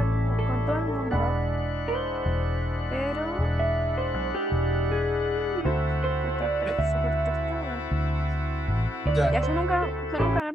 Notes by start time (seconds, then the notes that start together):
Already playing: G3 A3 C#4 E4 G4 A4
0.00 A1
0.39 A4
1.10 E1 G#3 D4 E4 F#5 B5
1.88 C5
2.26 E1
3.39 E1
3.59 E5
3.98 C5
4.14 B1
4.34 G4
4.52 E1
4.91 G#4
5.64 D2 C4 E4 F#4 A4 C5
6.04 C5
6.42 D5
6.78 D2 E5
7.91 D2
8.68 A1
9.06 D2 D5
9.43 C5
9.82 A4
10.18 A1 A3 C#4 E4 G4 A4 B5